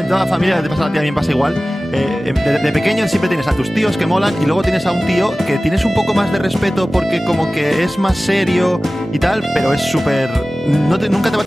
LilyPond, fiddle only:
\new Staff \with { instrumentName = "Fiddle" } { \time 3/4 \key e \phrygian \tempo 4 = 157 e''4 d''8. c''16 b'8. c''16 | d''2~ d''8 r8 | \key a \minor e''8 f''8 e''8. d''16 c''4 | a'4. r4. |
e''8 f''8 e''8. d''16 e''4 | e''4. r4. | e''8 f''8 e''8. d''16 c''4 | a'4. r4. |
e''8 f''4 e''8 e''4 | b'2 r4 | }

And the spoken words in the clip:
en toda familia, te pasa a ti, también pasa igual. Eh, de, de, pequeño siempre tienes a tus tíos que molan y luego tienes a un tío que tienes un poco más de respeto porque como que es más serio y tal, pero es súper... No te, nunca te va a